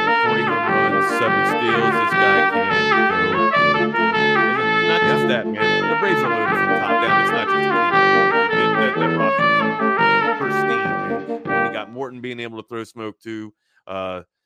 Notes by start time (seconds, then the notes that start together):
0.05 A#3 D4 A#4, snare
0.25 D2 A4, snare
0.38 snare
0.48 A#3 D4 F4, snare
0.58 A4, snare
0.64 G4 A4
0.68 G1, kick
0.81 snare
0.87 D4 G4, snare
0.92 A#3
1.00 snare
1.05 D4 F4
1.09 A#3 F4, snare
1.19 snare
1.24 G1 G4, kick
1.49 A#3 D4 A4, snare
1.68 D2 G4, snare
1.75 F4
1.80 G4, snare
1.91 A#3 D4 F4, snare
2.02 snare
2.08 G1 G4
2.12 kick
2.23 snare
2.33 A#3 D4, snare
2.42 snare
2.49 D4 A#4, snare
2.54 A#3
2.61 snare
2.69 D2 A4, kick
2.92 A3 F4 G4, snare
3.04 snare
3.10 A1 A4, snare
3.25 snare
3.33 F4 C#5, snare
3.38 A3
3.46 snare
3.51 D5 E5
3.56 D2, kick
3.68 snare
3.74 F4 A4, snare
3.81 A3
3.87 snare
3.94 F4 A#4, snare
3.99 A3
4.13 A4, kick
4.17 D2
4.28 snare
4.36 F4 G4
4.40 A3, snare
4.50 snare
4.57 A1 A4, snare
4.71 snare
4.81 A3 F4, snare
4.93 snare
5.02 D2, kick
5.13 snare
5.22 A3 F4, snare
5.34 snare
5.43 A3 F4, snare
5.53 snare
5.58 A4, kick
5.63 G1
5.82 D4 A#4, snare
5.87 A#3
5.96 snare
6.02 D2 A4, snare
6.17 snare
6.25 A#3 D4 F4
6.29 snare
6.39 snare
6.45 G1 G4, kick
6.51 A4
6.55 G4
6.60 snare
6.66 A#3 D4 G4, snare
6.79 snare
6.85 A#3 D4 F4
6.90 snare
6.99 snare
7.06 G1 G4, kick
7.29 A#3 D4 A4, snare
7.40 snare
7.47 D2 G4, snare
7.62 snare
7.71 A#3 D4 F4, snare
7.91 G1 G4, kick
8.14 A#3 D4, snare
8.25 snare
8.31 A#3 D4 A#4, snare
8.49 A4, kick
8.53 A1
8.74 A3 C#4 G4, snare
8.86 snare
8.94 E2 A4, snare
9.02 A#4
9.06 A4, snare
9.18 A3 C#4 C#5, snare
9.28 snare
9.38 A1 D5, kick
9.49 snare
9.60 A3 C#4 A4, snare
9.70 snare
9.80 A3 C#4 G4, snare
9.89 snare
9.97 G1 A#4, kick
10.10 snare
10.22 A#3 D4 A4, snare
10.28 A4 A#4
10.32 A4, snare
10.41 D2 G4, snare
10.53 snare
10.65 A#3 D4, snare
10.76 snare
10.84 G1, kick
10.97 snare
11.07 A#3 D4, snare
11.17 snare
11.26 A#3 D4, snare
11.45 G1 A#3 D4 G4, kick